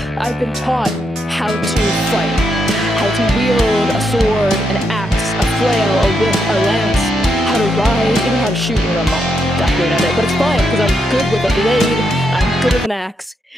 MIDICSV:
0, 0, Header, 1, 6, 480
1, 0, Start_track
1, 0, Key_signature, 0, "minor"
1, 0, Tempo, 608519
1, 1396, Time_signature, 6, 3, 24, 8
1, 10143, End_track
2, 0, Start_track
2, 0, Title_t, "Lead electric guitar"
2, 0, Program_c, 0, 29
2, 1406, Note_on_c, 0, 60, 65
2, 1412, Note_on_c, 0, 72, 74
2, 1851, Note_off_c, 0, 60, 0
2, 1854, Note_off_c, 0, 72, 0
2, 1878, Note_on_c, 0, 76, 102
2, 1884, Note_on_c, 0, 64, 75
2, 2568, Note_off_c, 0, 76, 0
2, 2571, Note_off_c, 0, 64, 0
2, 2596, Note_on_c, 0, 74, 96
2, 2601, Note_on_c, 0, 62, 76
2, 2824, Note_off_c, 0, 62, 0
2, 2833, Note_on_c, 0, 60, 52
2, 2835, Note_on_c, 0, 72, 55
2, 2845, Note_off_c, 0, 74, 0
2, 3345, Note_off_c, 0, 72, 0
2, 3346, Note_off_c, 0, 60, 0
2, 4289, Note_on_c, 0, 60, 74
2, 4306, Note_on_c, 0, 72, 93
2, 4732, Note_off_c, 0, 60, 0
2, 4756, Note_on_c, 0, 64, 80
2, 4767, Note_on_c, 0, 76, 102
2, 4786, Note_off_c, 0, 72, 0
2, 5445, Note_off_c, 0, 64, 0
2, 5450, Note_off_c, 0, 76, 0
2, 5490, Note_on_c, 0, 62, 68
2, 5491, Note_on_c, 0, 74, 80
2, 5707, Note_off_c, 0, 62, 0
2, 5720, Note_on_c, 0, 60, 63
2, 5723, Note_on_c, 0, 72, 62
2, 5730, Note_off_c, 0, 74, 0
2, 6645, Note_off_c, 0, 72, 0
2, 6646, Note_off_c, 0, 60, 0
2, 7159, Note_on_c, 0, 72, 81
2, 7170, Note_on_c, 0, 60, 70
2, 7609, Note_off_c, 0, 60, 0
2, 7627, Note_on_c, 0, 65, 74
2, 7628, Note_on_c, 0, 77, 79
2, 7650, Note_off_c, 0, 72, 0
2, 8316, Note_off_c, 0, 77, 0
2, 8317, Note_off_c, 0, 65, 0
2, 8344, Note_on_c, 0, 76, 93
2, 8359, Note_on_c, 0, 64, 76
2, 8574, Note_off_c, 0, 76, 0
2, 8577, Note_off_c, 0, 64, 0
2, 8578, Note_on_c, 0, 77, 92
2, 8595, Note_on_c, 0, 65, 73
2, 9031, Note_off_c, 0, 77, 0
2, 9039, Note_off_c, 0, 65, 0
2, 9055, Note_on_c, 0, 81, 98
2, 9075, Note_on_c, 0, 69, 85
2, 9748, Note_off_c, 0, 81, 0
2, 9758, Note_off_c, 0, 69, 0
2, 9770, Note_on_c, 0, 80, 96
2, 9787, Note_on_c, 0, 68, 80
2, 10003, Note_off_c, 0, 68, 0
2, 10006, Note_on_c, 0, 71, 85
2, 10023, Note_on_c, 0, 59, 67
2, 10025, Note_off_c, 0, 80, 0
2, 10143, Note_off_c, 0, 59, 0
2, 10143, Note_off_c, 0, 71, 0
2, 10143, End_track
3, 0, Start_track
3, 0, Title_t, "Clean electric guitar"
3, 0, Program_c, 1, 27
3, 0, Note_on_c, 1, 50, 64
3, 185, Note_on_c, 1, 62, 61
3, 428, Note_on_c, 1, 66, 63
3, 670, Note_off_c, 1, 62, 0
3, 671, Note_off_c, 1, 50, 0
3, 671, Note_off_c, 1, 66, 0
3, 675, Note_on_c, 1, 40, 65
3, 914, Note_on_c, 1, 59, 53
3, 1153, Note_on_c, 1, 64, 61
3, 1395, Note_off_c, 1, 64, 0
3, 1396, Note_off_c, 1, 59, 0
3, 1397, Note_off_c, 1, 40, 0
3, 10143, End_track
4, 0, Start_track
4, 0, Title_t, "Distorted electric guitar"
4, 0, Program_c, 2, 30
4, 1397, Note_on_c, 2, 45, 89
4, 1403, Note_on_c, 2, 52, 93
4, 1406, Note_on_c, 2, 57, 98
4, 1871, Note_off_c, 2, 45, 0
4, 1874, Note_off_c, 2, 52, 0
4, 1876, Note_off_c, 2, 57, 0
4, 1877, Note_on_c, 2, 43, 77
4, 1881, Note_on_c, 2, 50, 90
4, 1882, Note_on_c, 2, 55, 86
4, 2111, Note_off_c, 2, 43, 0
4, 2112, Note_off_c, 2, 50, 0
4, 2113, Note_off_c, 2, 55, 0
4, 2115, Note_on_c, 2, 45, 84
4, 2120, Note_on_c, 2, 52, 97
4, 2124, Note_on_c, 2, 57, 93
4, 2590, Note_off_c, 2, 45, 0
4, 2593, Note_off_c, 2, 52, 0
4, 2595, Note_off_c, 2, 57, 0
4, 2595, Note_on_c, 2, 48, 103
4, 2601, Note_on_c, 2, 55, 91
4, 2602, Note_on_c, 2, 60, 103
4, 2830, Note_off_c, 2, 48, 0
4, 2833, Note_off_c, 2, 55, 0
4, 2834, Note_off_c, 2, 60, 0
4, 2837, Note_on_c, 2, 52, 96
4, 2843, Note_on_c, 2, 59, 91
4, 2846, Note_on_c, 2, 64, 106
4, 3072, Note_off_c, 2, 52, 0
4, 3074, Note_off_c, 2, 59, 0
4, 3076, Note_off_c, 2, 64, 0
4, 3083, Note_on_c, 2, 45, 63
4, 3084, Note_on_c, 2, 52, 67
4, 3273, Note_off_c, 2, 45, 0
4, 3274, Note_off_c, 2, 52, 0
4, 3322, Note_on_c, 2, 43, 93
4, 3325, Note_on_c, 2, 50, 80
4, 3329, Note_on_c, 2, 55, 89
4, 3553, Note_off_c, 2, 50, 0
4, 3554, Note_off_c, 2, 43, 0
4, 3555, Note_off_c, 2, 55, 0
4, 3556, Note_on_c, 2, 48, 94
4, 3565, Note_on_c, 2, 55, 87
4, 3566, Note_on_c, 2, 60, 110
4, 3791, Note_off_c, 2, 48, 0
4, 3795, Note_off_c, 2, 55, 0
4, 3795, Note_off_c, 2, 60, 0
4, 3795, Note_on_c, 2, 45, 67
4, 3801, Note_on_c, 2, 52, 65
4, 3989, Note_off_c, 2, 45, 0
4, 3992, Note_off_c, 2, 52, 0
4, 4032, Note_on_c, 2, 45, 83
4, 4039, Note_on_c, 2, 57, 96
4, 4040, Note_on_c, 2, 52, 109
4, 4260, Note_off_c, 2, 45, 0
4, 4265, Note_off_c, 2, 52, 0
4, 4268, Note_off_c, 2, 57, 0
4, 4269, Note_on_c, 2, 45, 86
4, 4274, Note_on_c, 2, 52, 96
4, 4278, Note_on_c, 2, 57, 101
4, 4747, Note_off_c, 2, 45, 0
4, 4749, Note_off_c, 2, 52, 0
4, 4751, Note_off_c, 2, 57, 0
4, 4751, Note_on_c, 2, 43, 81
4, 4758, Note_on_c, 2, 50, 91
4, 4759, Note_on_c, 2, 55, 97
4, 4987, Note_off_c, 2, 50, 0
4, 4988, Note_off_c, 2, 43, 0
4, 4990, Note_on_c, 2, 45, 90
4, 4991, Note_off_c, 2, 55, 0
4, 4994, Note_on_c, 2, 52, 89
4, 4997, Note_on_c, 2, 57, 110
4, 5464, Note_off_c, 2, 45, 0
4, 5467, Note_off_c, 2, 52, 0
4, 5467, Note_on_c, 2, 48, 94
4, 5470, Note_off_c, 2, 57, 0
4, 5471, Note_on_c, 2, 55, 99
4, 5476, Note_on_c, 2, 60, 95
4, 5705, Note_off_c, 2, 48, 0
4, 5707, Note_off_c, 2, 55, 0
4, 5709, Note_off_c, 2, 60, 0
4, 5713, Note_on_c, 2, 52, 88
4, 5715, Note_on_c, 2, 59, 102
4, 5720, Note_on_c, 2, 64, 89
4, 5948, Note_off_c, 2, 52, 0
4, 5949, Note_off_c, 2, 59, 0
4, 5951, Note_off_c, 2, 64, 0
4, 5951, Note_on_c, 2, 45, 63
4, 5956, Note_on_c, 2, 52, 72
4, 6146, Note_off_c, 2, 45, 0
4, 6148, Note_off_c, 2, 52, 0
4, 6194, Note_on_c, 2, 43, 79
4, 6200, Note_on_c, 2, 50, 82
4, 6201, Note_on_c, 2, 55, 90
4, 6424, Note_off_c, 2, 55, 0
4, 6427, Note_off_c, 2, 43, 0
4, 6429, Note_off_c, 2, 50, 0
4, 6432, Note_on_c, 2, 48, 87
4, 6434, Note_on_c, 2, 55, 105
4, 6438, Note_on_c, 2, 60, 100
4, 6666, Note_off_c, 2, 48, 0
4, 6667, Note_off_c, 2, 55, 0
4, 6669, Note_off_c, 2, 60, 0
4, 6675, Note_on_c, 2, 45, 55
4, 6676, Note_on_c, 2, 52, 69
4, 6867, Note_off_c, 2, 45, 0
4, 6867, Note_off_c, 2, 52, 0
4, 6912, Note_on_c, 2, 45, 89
4, 6918, Note_on_c, 2, 52, 88
4, 6919, Note_on_c, 2, 57, 96
4, 7146, Note_off_c, 2, 45, 0
4, 7149, Note_off_c, 2, 52, 0
4, 7149, Note_off_c, 2, 57, 0
4, 7151, Note_on_c, 2, 41, 97
4, 7157, Note_on_c, 2, 48, 104
4, 7159, Note_on_c, 2, 53, 112
4, 7624, Note_off_c, 2, 41, 0
4, 7627, Note_off_c, 2, 48, 0
4, 7628, Note_off_c, 2, 53, 0
4, 7631, Note_on_c, 2, 50, 89
4, 7634, Note_on_c, 2, 57, 87
4, 7639, Note_on_c, 2, 62, 97
4, 7864, Note_off_c, 2, 50, 0
4, 7865, Note_off_c, 2, 57, 0
4, 7868, Note_off_c, 2, 62, 0
4, 7868, Note_on_c, 2, 41, 92
4, 7874, Note_on_c, 2, 48, 94
4, 7878, Note_on_c, 2, 53, 93
4, 8341, Note_off_c, 2, 41, 0
4, 8344, Note_off_c, 2, 48, 0
4, 8344, Note_on_c, 2, 44, 96
4, 8347, Note_off_c, 2, 53, 0
4, 8349, Note_on_c, 2, 51, 88
4, 8350, Note_on_c, 2, 56, 93
4, 8579, Note_off_c, 2, 44, 0
4, 8582, Note_off_c, 2, 51, 0
4, 8583, Note_off_c, 2, 56, 0
4, 8590, Note_on_c, 2, 48, 92
4, 8594, Note_on_c, 2, 55, 94
4, 8599, Note_on_c, 2, 60, 105
4, 8822, Note_off_c, 2, 48, 0
4, 8824, Note_off_c, 2, 55, 0
4, 8826, Note_off_c, 2, 60, 0
4, 8830, Note_on_c, 2, 41, 60
4, 8830, Note_on_c, 2, 48, 76
4, 9021, Note_off_c, 2, 41, 0
4, 9021, Note_off_c, 2, 48, 0
4, 9063, Note_on_c, 2, 50, 79
4, 9068, Note_on_c, 2, 57, 87
4, 9073, Note_on_c, 2, 62, 99
4, 9298, Note_off_c, 2, 50, 0
4, 9301, Note_off_c, 2, 57, 0
4, 9302, Note_on_c, 2, 44, 94
4, 9303, Note_off_c, 2, 62, 0
4, 9307, Note_on_c, 2, 51, 100
4, 9309, Note_on_c, 2, 56, 109
4, 9537, Note_off_c, 2, 44, 0
4, 9540, Note_off_c, 2, 51, 0
4, 9541, Note_off_c, 2, 56, 0
4, 9542, Note_on_c, 2, 41, 59
4, 9547, Note_on_c, 2, 48, 76
4, 9736, Note_off_c, 2, 41, 0
4, 9739, Note_off_c, 2, 48, 0
4, 9783, Note_on_c, 2, 41, 93
4, 9787, Note_on_c, 2, 48, 91
4, 9789, Note_on_c, 2, 53, 107
4, 10014, Note_off_c, 2, 41, 0
4, 10018, Note_on_c, 2, 40, 85
4, 10019, Note_off_c, 2, 48, 0
4, 10020, Note_off_c, 2, 53, 0
4, 10024, Note_on_c, 2, 47, 101
4, 10029, Note_on_c, 2, 52, 105
4, 10143, Note_off_c, 2, 40, 0
4, 10143, Note_off_c, 2, 47, 0
4, 10143, Note_off_c, 2, 52, 0
4, 10143, End_track
5, 0, Start_track
5, 0, Title_t, "Picked electric bass"
5, 0, Program_c, 3, 34
5, 0, Note_on_c, 3, 38, 80
5, 642, Note_off_c, 3, 38, 0
5, 670, Note_on_c, 3, 40, 72
5, 1363, Note_off_c, 3, 40, 0
5, 1395, Note_on_c, 3, 33, 96
5, 1846, Note_off_c, 3, 33, 0
5, 1873, Note_on_c, 3, 31, 95
5, 2099, Note_off_c, 3, 31, 0
5, 2119, Note_on_c, 3, 33, 76
5, 2568, Note_off_c, 3, 33, 0
5, 2596, Note_on_c, 3, 36, 95
5, 2821, Note_off_c, 3, 36, 0
5, 2840, Note_on_c, 3, 40, 94
5, 3063, Note_off_c, 3, 40, 0
5, 3078, Note_on_c, 3, 33, 74
5, 3302, Note_off_c, 3, 33, 0
5, 3318, Note_on_c, 3, 31, 101
5, 3542, Note_off_c, 3, 31, 0
5, 3552, Note_on_c, 3, 36, 79
5, 3779, Note_off_c, 3, 36, 0
5, 3800, Note_on_c, 3, 33, 68
5, 4023, Note_off_c, 3, 33, 0
5, 4037, Note_on_c, 3, 33, 96
5, 4262, Note_off_c, 3, 33, 0
5, 4278, Note_on_c, 3, 33, 90
5, 4726, Note_off_c, 3, 33, 0
5, 4759, Note_on_c, 3, 31, 85
5, 4982, Note_off_c, 3, 31, 0
5, 4992, Note_on_c, 3, 33, 92
5, 5443, Note_off_c, 3, 33, 0
5, 5476, Note_on_c, 3, 36, 91
5, 5700, Note_off_c, 3, 36, 0
5, 5713, Note_on_c, 3, 40, 89
5, 5938, Note_off_c, 3, 40, 0
5, 5948, Note_on_c, 3, 33, 79
5, 6175, Note_off_c, 3, 33, 0
5, 6193, Note_on_c, 3, 31, 93
5, 6417, Note_off_c, 3, 31, 0
5, 6433, Note_on_c, 3, 36, 82
5, 6657, Note_off_c, 3, 36, 0
5, 6673, Note_on_c, 3, 33, 69
5, 6897, Note_off_c, 3, 33, 0
5, 6915, Note_on_c, 3, 33, 96
5, 7137, Note_off_c, 3, 33, 0
5, 7154, Note_on_c, 3, 29, 99
5, 7601, Note_off_c, 3, 29, 0
5, 7631, Note_on_c, 3, 38, 93
5, 7854, Note_off_c, 3, 38, 0
5, 7863, Note_on_c, 3, 29, 95
5, 8315, Note_off_c, 3, 29, 0
5, 8351, Note_on_c, 3, 32, 86
5, 8573, Note_off_c, 3, 32, 0
5, 8591, Note_on_c, 3, 36, 92
5, 8813, Note_off_c, 3, 36, 0
5, 8819, Note_on_c, 3, 29, 74
5, 9046, Note_off_c, 3, 29, 0
5, 9067, Note_on_c, 3, 38, 92
5, 9289, Note_off_c, 3, 38, 0
5, 9293, Note_on_c, 3, 32, 88
5, 9523, Note_off_c, 3, 32, 0
5, 9538, Note_on_c, 3, 29, 76
5, 9765, Note_off_c, 3, 29, 0
5, 9785, Note_on_c, 3, 29, 101
5, 10009, Note_off_c, 3, 29, 0
5, 10026, Note_on_c, 3, 28, 97
5, 10143, Note_off_c, 3, 28, 0
5, 10143, End_track
6, 0, Start_track
6, 0, Title_t, "Drums"
6, 190, Note_on_c, 9, 42, 52
6, 269, Note_off_c, 9, 42, 0
6, 429, Note_on_c, 9, 42, 52
6, 508, Note_off_c, 9, 42, 0
6, 671, Note_on_c, 9, 42, 87
6, 680, Note_on_c, 9, 38, 106
6, 750, Note_off_c, 9, 42, 0
6, 759, Note_off_c, 9, 38, 0
6, 913, Note_on_c, 9, 42, 53
6, 992, Note_off_c, 9, 42, 0
6, 1161, Note_on_c, 9, 38, 39
6, 1240, Note_off_c, 9, 38, 0
6, 1281, Note_on_c, 9, 38, 72
6, 1360, Note_off_c, 9, 38, 0
6, 1390, Note_on_c, 9, 49, 127
6, 1395, Note_on_c, 9, 36, 106
6, 1469, Note_off_c, 9, 49, 0
6, 1474, Note_off_c, 9, 36, 0
6, 1633, Note_on_c, 9, 51, 70
6, 1712, Note_off_c, 9, 51, 0
6, 1874, Note_on_c, 9, 51, 75
6, 1876, Note_on_c, 9, 36, 93
6, 1953, Note_off_c, 9, 51, 0
6, 1955, Note_off_c, 9, 36, 0
6, 2114, Note_on_c, 9, 51, 117
6, 2123, Note_on_c, 9, 38, 116
6, 2192, Note_off_c, 9, 51, 0
6, 2202, Note_off_c, 9, 38, 0
6, 2351, Note_on_c, 9, 51, 64
6, 2430, Note_off_c, 9, 51, 0
6, 2593, Note_on_c, 9, 51, 58
6, 2596, Note_on_c, 9, 36, 96
6, 2672, Note_off_c, 9, 51, 0
6, 2675, Note_off_c, 9, 36, 0
6, 2831, Note_on_c, 9, 51, 98
6, 2837, Note_on_c, 9, 36, 101
6, 2910, Note_off_c, 9, 51, 0
6, 2916, Note_off_c, 9, 36, 0
6, 3076, Note_on_c, 9, 51, 59
6, 3155, Note_off_c, 9, 51, 0
6, 3318, Note_on_c, 9, 51, 70
6, 3319, Note_on_c, 9, 36, 112
6, 3397, Note_off_c, 9, 51, 0
6, 3398, Note_off_c, 9, 36, 0
6, 3555, Note_on_c, 9, 51, 105
6, 3564, Note_on_c, 9, 38, 118
6, 3633, Note_off_c, 9, 51, 0
6, 3643, Note_off_c, 9, 38, 0
6, 3796, Note_on_c, 9, 51, 66
6, 3875, Note_off_c, 9, 51, 0
6, 4037, Note_on_c, 9, 51, 62
6, 4038, Note_on_c, 9, 36, 81
6, 4116, Note_off_c, 9, 51, 0
6, 4117, Note_off_c, 9, 36, 0
6, 4274, Note_on_c, 9, 51, 105
6, 4278, Note_on_c, 9, 36, 108
6, 4353, Note_off_c, 9, 51, 0
6, 4357, Note_off_c, 9, 36, 0
6, 4517, Note_on_c, 9, 51, 73
6, 4595, Note_off_c, 9, 51, 0
6, 4757, Note_on_c, 9, 36, 100
6, 4757, Note_on_c, 9, 51, 74
6, 4836, Note_off_c, 9, 36, 0
6, 4836, Note_off_c, 9, 51, 0
6, 4994, Note_on_c, 9, 51, 125
6, 5004, Note_on_c, 9, 38, 127
6, 5073, Note_off_c, 9, 51, 0
6, 5083, Note_off_c, 9, 38, 0
6, 5237, Note_on_c, 9, 51, 60
6, 5315, Note_off_c, 9, 51, 0
6, 5473, Note_on_c, 9, 51, 63
6, 5474, Note_on_c, 9, 36, 85
6, 5552, Note_off_c, 9, 51, 0
6, 5553, Note_off_c, 9, 36, 0
6, 5711, Note_on_c, 9, 51, 96
6, 5714, Note_on_c, 9, 36, 106
6, 5789, Note_off_c, 9, 51, 0
6, 5793, Note_off_c, 9, 36, 0
6, 5953, Note_on_c, 9, 51, 77
6, 6032, Note_off_c, 9, 51, 0
6, 6195, Note_on_c, 9, 36, 105
6, 6195, Note_on_c, 9, 51, 75
6, 6274, Note_off_c, 9, 36, 0
6, 6274, Note_off_c, 9, 51, 0
6, 6432, Note_on_c, 9, 51, 106
6, 6442, Note_on_c, 9, 38, 127
6, 6511, Note_off_c, 9, 51, 0
6, 6521, Note_off_c, 9, 38, 0
6, 6677, Note_on_c, 9, 51, 64
6, 6755, Note_off_c, 9, 51, 0
6, 6914, Note_on_c, 9, 51, 60
6, 6915, Note_on_c, 9, 36, 96
6, 6993, Note_off_c, 9, 51, 0
6, 6994, Note_off_c, 9, 36, 0
6, 7154, Note_on_c, 9, 49, 99
6, 7155, Note_on_c, 9, 36, 114
6, 7233, Note_off_c, 9, 49, 0
6, 7234, Note_off_c, 9, 36, 0
6, 7396, Note_on_c, 9, 51, 63
6, 7475, Note_off_c, 9, 51, 0
6, 7634, Note_on_c, 9, 36, 108
6, 7635, Note_on_c, 9, 51, 67
6, 7713, Note_off_c, 9, 36, 0
6, 7714, Note_off_c, 9, 51, 0
6, 7875, Note_on_c, 9, 51, 108
6, 7884, Note_on_c, 9, 38, 116
6, 7954, Note_off_c, 9, 51, 0
6, 7963, Note_off_c, 9, 38, 0
6, 8115, Note_on_c, 9, 51, 62
6, 8194, Note_off_c, 9, 51, 0
6, 8352, Note_on_c, 9, 36, 87
6, 8352, Note_on_c, 9, 51, 66
6, 8431, Note_off_c, 9, 36, 0
6, 8431, Note_off_c, 9, 51, 0
6, 8587, Note_on_c, 9, 51, 104
6, 8590, Note_on_c, 9, 36, 106
6, 8666, Note_off_c, 9, 51, 0
6, 8669, Note_off_c, 9, 36, 0
6, 8831, Note_on_c, 9, 51, 74
6, 8910, Note_off_c, 9, 51, 0
6, 9069, Note_on_c, 9, 36, 93
6, 9070, Note_on_c, 9, 51, 73
6, 9148, Note_off_c, 9, 36, 0
6, 9149, Note_off_c, 9, 51, 0
6, 9310, Note_on_c, 9, 51, 108
6, 9319, Note_on_c, 9, 38, 127
6, 9389, Note_off_c, 9, 51, 0
6, 9398, Note_off_c, 9, 38, 0
6, 9549, Note_on_c, 9, 51, 72
6, 9628, Note_off_c, 9, 51, 0
6, 9787, Note_on_c, 9, 36, 82
6, 9789, Note_on_c, 9, 51, 57
6, 9866, Note_off_c, 9, 36, 0
6, 9868, Note_off_c, 9, 51, 0
6, 10024, Note_on_c, 9, 51, 108
6, 10025, Note_on_c, 9, 36, 121
6, 10103, Note_off_c, 9, 51, 0
6, 10104, Note_off_c, 9, 36, 0
6, 10143, End_track
0, 0, End_of_file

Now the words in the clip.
I've been taught how to fight, how to wield a sword, an axe, a flail, a whip, a lance, how to ride, even how to shoot. Even though I'm not that great at it, but it's fine because I'm good with a blade, I'm good with an axe,